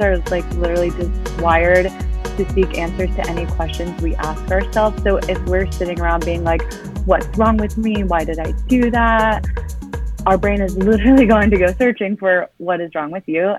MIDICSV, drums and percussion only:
0, 0, Header, 1, 2, 480
1, 0, Start_track
1, 0, Tempo, 495868
1, 979, Time_signature, 4, 2, 24, 8
1, 11493, End_track
2, 0, Start_track
2, 0, Title_t, "Drums"
2, 14, Note_on_c, 9, 82, 52
2, 17, Note_on_c, 9, 36, 121
2, 111, Note_off_c, 9, 82, 0
2, 114, Note_off_c, 9, 36, 0
2, 141, Note_on_c, 9, 82, 28
2, 238, Note_off_c, 9, 82, 0
2, 255, Note_on_c, 9, 64, 96
2, 256, Note_on_c, 9, 37, 92
2, 256, Note_on_c, 9, 46, 84
2, 256, Note_on_c, 9, 82, 95
2, 267, Note_on_c, 9, 63, 73
2, 352, Note_off_c, 9, 37, 0
2, 352, Note_off_c, 9, 46, 0
2, 352, Note_off_c, 9, 64, 0
2, 353, Note_off_c, 9, 82, 0
2, 363, Note_off_c, 9, 63, 0
2, 384, Note_on_c, 9, 82, 39
2, 480, Note_off_c, 9, 82, 0
2, 497, Note_on_c, 9, 36, 124
2, 498, Note_on_c, 9, 82, 59
2, 501, Note_on_c, 9, 63, 66
2, 594, Note_off_c, 9, 36, 0
2, 595, Note_off_c, 9, 82, 0
2, 597, Note_off_c, 9, 63, 0
2, 622, Note_on_c, 9, 37, 97
2, 623, Note_on_c, 9, 82, 25
2, 719, Note_off_c, 9, 37, 0
2, 720, Note_off_c, 9, 82, 0
2, 737, Note_on_c, 9, 46, 89
2, 737, Note_on_c, 9, 47, 81
2, 737, Note_on_c, 9, 63, 59
2, 744, Note_on_c, 9, 82, 91
2, 833, Note_off_c, 9, 63, 0
2, 834, Note_off_c, 9, 46, 0
2, 834, Note_off_c, 9, 47, 0
2, 841, Note_off_c, 9, 82, 0
2, 867, Note_on_c, 9, 82, 43
2, 964, Note_off_c, 9, 82, 0
2, 977, Note_on_c, 9, 36, 113
2, 979, Note_on_c, 9, 63, 102
2, 986, Note_on_c, 9, 82, 50
2, 1074, Note_off_c, 9, 36, 0
2, 1076, Note_off_c, 9, 63, 0
2, 1083, Note_off_c, 9, 82, 0
2, 1104, Note_on_c, 9, 82, 27
2, 1201, Note_off_c, 9, 82, 0
2, 1217, Note_on_c, 9, 37, 92
2, 1217, Note_on_c, 9, 46, 88
2, 1217, Note_on_c, 9, 47, 95
2, 1218, Note_on_c, 9, 82, 84
2, 1314, Note_off_c, 9, 37, 0
2, 1314, Note_off_c, 9, 46, 0
2, 1314, Note_off_c, 9, 47, 0
2, 1315, Note_off_c, 9, 82, 0
2, 1341, Note_on_c, 9, 64, 93
2, 1343, Note_on_c, 9, 37, 87
2, 1343, Note_on_c, 9, 82, 35
2, 1345, Note_on_c, 9, 63, 66
2, 1438, Note_off_c, 9, 64, 0
2, 1440, Note_off_c, 9, 37, 0
2, 1440, Note_off_c, 9, 82, 0
2, 1442, Note_off_c, 9, 63, 0
2, 1457, Note_on_c, 9, 36, 114
2, 1458, Note_on_c, 9, 82, 53
2, 1554, Note_off_c, 9, 36, 0
2, 1554, Note_off_c, 9, 82, 0
2, 1588, Note_on_c, 9, 82, 26
2, 1685, Note_off_c, 9, 82, 0
2, 1696, Note_on_c, 9, 82, 85
2, 1697, Note_on_c, 9, 46, 87
2, 1793, Note_off_c, 9, 82, 0
2, 1794, Note_off_c, 9, 46, 0
2, 1823, Note_on_c, 9, 63, 63
2, 1824, Note_on_c, 9, 82, 44
2, 1920, Note_off_c, 9, 63, 0
2, 1920, Note_off_c, 9, 82, 0
2, 1937, Note_on_c, 9, 64, 113
2, 1938, Note_on_c, 9, 36, 121
2, 1938, Note_on_c, 9, 82, 52
2, 2034, Note_off_c, 9, 64, 0
2, 2035, Note_off_c, 9, 36, 0
2, 2035, Note_off_c, 9, 82, 0
2, 2061, Note_on_c, 9, 82, 27
2, 2158, Note_off_c, 9, 82, 0
2, 2177, Note_on_c, 9, 37, 85
2, 2177, Note_on_c, 9, 46, 86
2, 2179, Note_on_c, 9, 64, 93
2, 2182, Note_on_c, 9, 82, 85
2, 2274, Note_off_c, 9, 37, 0
2, 2274, Note_off_c, 9, 46, 0
2, 2276, Note_off_c, 9, 64, 0
2, 2279, Note_off_c, 9, 82, 0
2, 2298, Note_on_c, 9, 64, 106
2, 2302, Note_on_c, 9, 47, 87
2, 2306, Note_on_c, 9, 82, 41
2, 2395, Note_off_c, 9, 64, 0
2, 2399, Note_off_c, 9, 47, 0
2, 2402, Note_off_c, 9, 82, 0
2, 2410, Note_on_c, 9, 82, 51
2, 2418, Note_on_c, 9, 36, 118
2, 2507, Note_off_c, 9, 82, 0
2, 2515, Note_off_c, 9, 36, 0
2, 2540, Note_on_c, 9, 82, 25
2, 2543, Note_on_c, 9, 37, 93
2, 2637, Note_off_c, 9, 82, 0
2, 2640, Note_off_c, 9, 37, 0
2, 2651, Note_on_c, 9, 82, 83
2, 2657, Note_on_c, 9, 46, 90
2, 2747, Note_off_c, 9, 82, 0
2, 2753, Note_off_c, 9, 46, 0
2, 2776, Note_on_c, 9, 82, 40
2, 2782, Note_on_c, 9, 63, 102
2, 2783, Note_on_c, 9, 47, 75
2, 2873, Note_off_c, 9, 82, 0
2, 2878, Note_off_c, 9, 63, 0
2, 2880, Note_off_c, 9, 47, 0
2, 2896, Note_on_c, 9, 82, 52
2, 2898, Note_on_c, 9, 36, 111
2, 2899, Note_on_c, 9, 63, 102
2, 2993, Note_off_c, 9, 82, 0
2, 2995, Note_off_c, 9, 36, 0
2, 2995, Note_off_c, 9, 63, 0
2, 3015, Note_on_c, 9, 82, 27
2, 3112, Note_off_c, 9, 82, 0
2, 3137, Note_on_c, 9, 37, 86
2, 3137, Note_on_c, 9, 46, 92
2, 3137, Note_on_c, 9, 47, 97
2, 3137, Note_on_c, 9, 82, 96
2, 3234, Note_off_c, 9, 37, 0
2, 3234, Note_off_c, 9, 46, 0
2, 3234, Note_off_c, 9, 47, 0
2, 3234, Note_off_c, 9, 82, 0
2, 3262, Note_on_c, 9, 37, 82
2, 3264, Note_on_c, 9, 82, 34
2, 3265, Note_on_c, 9, 63, 60
2, 3266, Note_on_c, 9, 64, 86
2, 3359, Note_off_c, 9, 37, 0
2, 3360, Note_off_c, 9, 82, 0
2, 3361, Note_off_c, 9, 63, 0
2, 3363, Note_off_c, 9, 64, 0
2, 3377, Note_on_c, 9, 82, 48
2, 3378, Note_on_c, 9, 36, 112
2, 3473, Note_off_c, 9, 82, 0
2, 3475, Note_off_c, 9, 36, 0
2, 3497, Note_on_c, 9, 82, 26
2, 3594, Note_off_c, 9, 82, 0
2, 3615, Note_on_c, 9, 82, 94
2, 3617, Note_on_c, 9, 46, 89
2, 3712, Note_off_c, 9, 82, 0
2, 3713, Note_off_c, 9, 46, 0
2, 3742, Note_on_c, 9, 82, 35
2, 3751, Note_on_c, 9, 63, 66
2, 3839, Note_off_c, 9, 82, 0
2, 3848, Note_off_c, 9, 63, 0
2, 3858, Note_on_c, 9, 36, 117
2, 3858, Note_on_c, 9, 82, 53
2, 3954, Note_off_c, 9, 36, 0
2, 3955, Note_off_c, 9, 82, 0
2, 3985, Note_on_c, 9, 82, 24
2, 4082, Note_off_c, 9, 82, 0
2, 4097, Note_on_c, 9, 37, 87
2, 4097, Note_on_c, 9, 46, 86
2, 4097, Note_on_c, 9, 63, 68
2, 4098, Note_on_c, 9, 82, 82
2, 4099, Note_on_c, 9, 64, 87
2, 4194, Note_off_c, 9, 37, 0
2, 4194, Note_off_c, 9, 46, 0
2, 4194, Note_off_c, 9, 63, 0
2, 4195, Note_off_c, 9, 82, 0
2, 4196, Note_off_c, 9, 64, 0
2, 4224, Note_on_c, 9, 82, 42
2, 4320, Note_off_c, 9, 82, 0
2, 4335, Note_on_c, 9, 63, 62
2, 4337, Note_on_c, 9, 36, 119
2, 4337, Note_on_c, 9, 82, 54
2, 4432, Note_off_c, 9, 63, 0
2, 4434, Note_off_c, 9, 36, 0
2, 4434, Note_off_c, 9, 82, 0
2, 4462, Note_on_c, 9, 37, 95
2, 4469, Note_on_c, 9, 82, 24
2, 4559, Note_off_c, 9, 37, 0
2, 4566, Note_off_c, 9, 82, 0
2, 4577, Note_on_c, 9, 46, 94
2, 4577, Note_on_c, 9, 47, 84
2, 4577, Note_on_c, 9, 63, 63
2, 4577, Note_on_c, 9, 82, 96
2, 4673, Note_off_c, 9, 46, 0
2, 4673, Note_off_c, 9, 47, 0
2, 4674, Note_off_c, 9, 63, 0
2, 4674, Note_off_c, 9, 82, 0
2, 4698, Note_on_c, 9, 82, 37
2, 4795, Note_off_c, 9, 82, 0
2, 4817, Note_on_c, 9, 36, 111
2, 4818, Note_on_c, 9, 82, 51
2, 4820, Note_on_c, 9, 63, 95
2, 4914, Note_off_c, 9, 36, 0
2, 4915, Note_off_c, 9, 82, 0
2, 4917, Note_off_c, 9, 63, 0
2, 4933, Note_on_c, 9, 82, 26
2, 5030, Note_off_c, 9, 82, 0
2, 5053, Note_on_c, 9, 82, 84
2, 5056, Note_on_c, 9, 37, 92
2, 5056, Note_on_c, 9, 46, 90
2, 5056, Note_on_c, 9, 47, 95
2, 5150, Note_off_c, 9, 82, 0
2, 5153, Note_off_c, 9, 37, 0
2, 5153, Note_off_c, 9, 46, 0
2, 5153, Note_off_c, 9, 47, 0
2, 5173, Note_on_c, 9, 64, 90
2, 5177, Note_on_c, 9, 82, 37
2, 5182, Note_on_c, 9, 36, 59
2, 5182, Note_on_c, 9, 37, 88
2, 5186, Note_on_c, 9, 63, 71
2, 5270, Note_off_c, 9, 64, 0
2, 5274, Note_off_c, 9, 82, 0
2, 5279, Note_off_c, 9, 36, 0
2, 5279, Note_off_c, 9, 37, 0
2, 5283, Note_off_c, 9, 63, 0
2, 5295, Note_on_c, 9, 82, 50
2, 5296, Note_on_c, 9, 36, 115
2, 5392, Note_off_c, 9, 82, 0
2, 5393, Note_off_c, 9, 36, 0
2, 5422, Note_on_c, 9, 82, 23
2, 5519, Note_off_c, 9, 82, 0
2, 5536, Note_on_c, 9, 46, 96
2, 5543, Note_on_c, 9, 82, 99
2, 5632, Note_off_c, 9, 46, 0
2, 5640, Note_off_c, 9, 82, 0
2, 5664, Note_on_c, 9, 63, 60
2, 5666, Note_on_c, 9, 82, 42
2, 5760, Note_off_c, 9, 63, 0
2, 5763, Note_off_c, 9, 82, 0
2, 5776, Note_on_c, 9, 36, 115
2, 5776, Note_on_c, 9, 64, 110
2, 5783, Note_on_c, 9, 82, 52
2, 5873, Note_off_c, 9, 36, 0
2, 5873, Note_off_c, 9, 64, 0
2, 5880, Note_off_c, 9, 82, 0
2, 5906, Note_on_c, 9, 82, 28
2, 6003, Note_off_c, 9, 82, 0
2, 6016, Note_on_c, 9, 37, 93
2, 6016, Note_on_c, 9, 46, 90
2, 6016, Note_on_c, 9, 64, 107
2, 6016, Note_on_c, 9, 82, 95
2, 6112, Note_off_c, 9, 64, 0
2, 6113, Note_off_c, 9, 37, 0
2, 6113, Note_off_c, 9, 46, 0
2, 6113, Note_off_c, 9, 82, 0
2, 6142, Note_on_c, 9, 47, 92
2, 6144, Note_on_c, 9, 64, 118
2, 6147, Note_on_c, 9, 82, 39
2, 6239, Note_off_c, 9, 47, 0
2, 6241, Note_off_c, 9, 64, 0
2, 6244, Note_off_c, 9, 82, 0
2, 6257, Note_on_c, 9, 36, 122
2, 6261, Note_on_c, 9, 82, 49
2, 6353, Note_off_c, 9, 36, 0
2, 6358, Note_off_c, 9, 82, 0
2, 6382, Note_on_c, 9, 37, 97
2, 6389, Note_on_c, 9, 82, 27
2, 6479, Note_off_c, 9, 37, 0
2, 6486, Note_off_c, 9, 82, 0
2, 6497, Note_on_c, 9, 46, 96
2, 6497, Note_on_c, 9, 48, 65
2, 6498, Note_on_c, 9, 82, 97
2, 6593, Note_off_c, 9, 46, 0
2, 6593, Note_off_c, 9, 48, 0
2, 6595, Note_off_c, 9, 82, 0
2, 6622, Note_on_c, 9, 47, 82
2, 6625, Note_on_c, 9, 82, 37
2, 6631, Note_on_c, 9, 63, 88
2, 6719, Note_off_c, 9, 47, 0
2, 6722, Note_off_c, 9, 82, 0
2, 6728, Note_off_c, 9, 63, 0
2, 6737, Note_on_c, 9, 36, 119
2, 6738, Note_on_c, 9, 82, 52
2, 6834, Note_off_c, 9, 36, 0
2, 6834, Note_off_c, 9, 82, 0
2, 6861, Note_on_c, 9, 82, 25
2, 6958, Note_off_c, 9, 82, 0
2, 6977, Note_on_c, 9, 37, 91
2, 6977, Note_on_c, 9, 47, 97
2, 6982, Note_on_c, 9, 82, 90
2, 7074, Note_off_c, 9, 37, 0
2, 7074, Note_off_c, 9, 47, 0
2, 7079, Note_off_c, 9, 82, 0
2, 7100, Note_on_c, 9, 64, 105
2, 7107, Note_on_c, 9, 82, 39
2, 7197, Note_off_c, 9, 64, 0
2, 7204, Note_off_c, 9, 82, 0
2, 7217, Note_on_c, 9, 36, 115
2, 7217, Note_on_c, 9, 82, 52
2, 7313, Note_off_c, 9, 82, 0
2, 7314, Note_off_c, 9, 36, 0
2, 7343, Note_on_c, 9, 37, 74
2, 7352, Note_on_c, 9, 82, 25
2, 7440, Note_off_c, 9, 37, 0
2, 7448, Note_off_c, 9, 82, 0
2, 7453, Note_on_c, 9, 82, 90
2, 7550, Note_off_c, 9, 82, 0
2, 7578, Note_on_c, 9, 82, 41
2, 7586, Note_on_c, 9, 63, 67
2, 7675, Note_off_c, 9, 82, 0
2, 7682, Note_off_c, 9, 63, 0
2, 7697, Note_on_c, 9, 36, 120
2, 7697, Note_on_c, 9, 37, 91
2, 7697, Note_on_c, 9, 63, 92
2, 7699, Note_on_c, 9, 82, 50
2, 7793, Note_off_c, 9, 63, 0
2, 7794, Note_off_c, 9, 36, 0
2, 7794, Note_off_c, 9, 37, 0
2, 7795, Note_off_c, 9, 82, 0
2, 7825, Note_on_c, 9, 82, 28
2, 7922, Note_off_c, 9, 82, 0
2, 7934, Note_on_c, 9, 82, 89
2, 7942, Note_on_c, 9, 64, 103
2, 8031, Note_off_c, 9, 82, 0
2, 8039, Note_off_c, 9, 64, 0
2, 8065, Note_on_c, 9, 82, 39
2, 8162, Note_off_c, 9, 82, 0
2, 8177, Note_on_c, 9, 36, 120
2, 8177, Note_on_c, 9, 37, 78
2, 8178, Note_on_c, 9, 63, 69
2, 8182, Note_on_c, 9, 82, 50
2, 8274, Note_off_c, 9, 36, 0
2, 8274, Note_off_c, 9, 37, 0
2, 8275, Note_off_c, 9, 63, 0
2, 8278, Note_off_c, 9, 82, 0
2, 8302, Note_on_c, 9, 82, 27
2, 8399, Note_off_c, 9, 82, 0
2, 8417, Note_on_c, 9, 47, 83
2, 8422, Note_on_c, 9, 63, 81
2, 8422, Note_on_c, 9, 82, 89
2, 8514, Note_off_c, 9, 47, 0
2, 8519, Note_off_c, 9, 63, 0
2, 8519, Note_off_c, 9, 82, 0
2, 8535, Note_on_c, 9, 82, 41
2, 8543, Note_on_c, 9, 37, 88
2, 8632, Note_off_c, 9, 82, 0
2, 8639, Note_off_c, 9, 37, 0
2, 8652, Note_on_c, 9, 82, 49
2, 8657, Note_on_c, 9, 36, 116
2, 8749, Note_off_c, 9, 82, 0
2, 8754, Note_off_c, 9, 36, 0
2, 8782, Note_on_c, 9, 82, 24
2, 8878, Note_off_c, 9, 82, 0
2, 8897, Note_on_c, 9, 37, 92
2, 8897, Note_on_c, 9, 47, 92
2, 8900, Note_on_c, 9, 82, 88
2, 8994, Note_off_c, 9, 37, 0
2, 8994, Note_off_c, 9, 47, 0
2, 8997, Note_off_c, 9, 82, 0
2, 9021, Note_on_c, 9, 64, 90
2, 9025, Note_on_c, 9, 82, 36
2, 9117, Note_off_c, 9, 64, 0
2, 9122, Note_off_c, 9, 82, 0
2, 9135, Note_on_c, 9, 82, 50
2, 9138, Note_on_c, 9, 36, 118
2, 9232, Note_off_c, 9, 82, 0
2, 9234, Note_off_c, 9, 36, 0
2, 9263, Note_on_c, 9, 37, 79
2, 9273, Note_on_c, 9, 82, 27
2, 9360, Note_off_c, 9, 37, 0
2, 9369, Note_off_c, 9, 82, 0
2, 9381, Note_on_c, 9, 82, 95
2, 9478, Note_off_c, 9, 82, 0
2, 9504, Note_on_c, 9, 63, 68
2, 9506, Note_on_c, 9, 82, 38
2, 9601, Note_off_c, 9, 63, 0
2, 9602, Note_off_c, 9, 82, 0
2, 9615, Note_on_c, 9, 64, 122
2, 9615, Note_on_c, 9, 82, 57
2, 9617, Note_on_c, 9, 37, 89
2, 9618, Note_on_c, 9, 36, 121
2, 9712, Note_off_c, 9, 64, 0
2, 9712, Note_off_c, 9, 82, 0
2, 9713, Note_off_c, 9, 37, 0
2, 9714, Note_off_c, 9, 36, 0
2, 9743, Note_on_c, 9, 82, 28
2, 9840, Note_off_c, 9, 82, 0
2, 9854, Note_on_c, 9, 82, 90
2, 9862, Note_on_c, 9, 64, 98
2, 9863, Note_on_c, 9, 63, 59
2, 9951, Note_off_c, 9, 82, 0
2, 9958, Note_off_c, 9, 64, 0
2, 9960, Note_off_c, 9, 63, 0
2, 9978, Note_on_c, 9, 64, 117
2, 9983, Note_on_c, 9, 47, 85
2, 9986, Note_on_c, 9, 82, 46
2, 9987, Note_on_c, 9, 63, 68
2, 10075, Note_off_c, 9, 64, 0
2, 10079, Note_off_c, 9, 47, 0
2, 10083, Note_off_c, 9, 63, 0
2, 10083, Note_off_c, 9, 82, 0
2, 10097, Note_on_c, 9, 37, 80
2, 10098, Note_on_c, 9, 36, 124
2, 10100, Note_on_c, 9, 82, 59
2, 10194, Note_off_c, 9, 37, 0
2, 10195, Note_off_c, 9, 36, 0
2, 10197, Note_off_c, 9, 82, 0
2, 10225, Note_on_c, 9, 63, 115
2, 10230, Note_on_c, 9, 82, 25
2, 10322, Note_off_c, 9, 63, 0
2, 10327, Note_off_c, 9, 82, 0
2, 10343, Note_on_c, 9, 82, 103
2, 10344, Note_on_c, 9, 63, 104
2, 10439, Note_off_c, 9, 82, 0
2, 10440, Note_off_c, 9, 63, 0
2, 10462, Note_on_c, 9, 63, 103
2, 10463, Note_on_c, 9, 37, 91
2, 10463, Note_on_c, 9, 47, 78
2, 10469, Note_on_c, 9, 82, 41
2, 10559, Note_off_c, 9, 63, 0
2, 10560, Note_off_c, 9, 37, 0
2, 10560, Note_off_c, 9, 47, 0
2, 10565, Note_off_c, 9, 82, 0
2, 10572, Note_on_c, 9, 82, 57
2, 10578, Note_on_c, 9, 36, 118
2, 10669, Note_off_c, 9, 82, 0
2, 10675, Note_off_c, 9, 36, 0
2, 10704, Note_on_c, 9, 82, 25
2, 10801, Note_off_c, 9, 82, 0
2, 10813, Note_on_c, 9, 82, 86
2, 10817, Note_on_c, 9, 37, 99
2, 10817, Note_on_c, 9, 47, 91
2, 10909, Note_off_c, 9, 82, 0
2, 10914, Note_off_c, 9, 37, 0
2, 10914, Note_off_c, 9, 47, 0
2, 10942, Note_on_c, 9, 64, 90
2, 10944, Note_on_c, 9, 82, 38
2, 11039, Note_off_c, 9, 64, 0
2, 11041, Note_off_c, 9, 82, 0
2, 11054, Note_on_c, 9, 82, 50
2, 11058, Note_on_c, 9, 36, 121
2, 11151, Note_off_c, 9, 82, 0
2, 11155, Note_off_c, 9, 36, 0
2, 11183, Note_on_c, 9, 37, 83
2, 11191, Note_on_c, 9, 82, 25
2, 11280, Note_off_c, 9, 37, 0
2, 11288, Note_off_c, 9, 82, 0
2, 11301, Note_on_c, 9, 82, 87
2, 11398, Note_off_c, 9, 82, 0
2, 11427, Note_on_c, 9, 63, 69
2, 11427, Note_on_c, 9, 82, 43
2, 11493, Note_off_c, 9, 63, 0
2, 11493, Note_off_c, 9, 82, 0
2, 11493, End_track
0, 0, End_of_file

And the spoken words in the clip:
are like literally just wired to seek answers to any questions we ask ourselves. So if we're sitting around being like, what's wrong with me? Why did I do that? Our brain is literally going to go searching for what is wrong with you.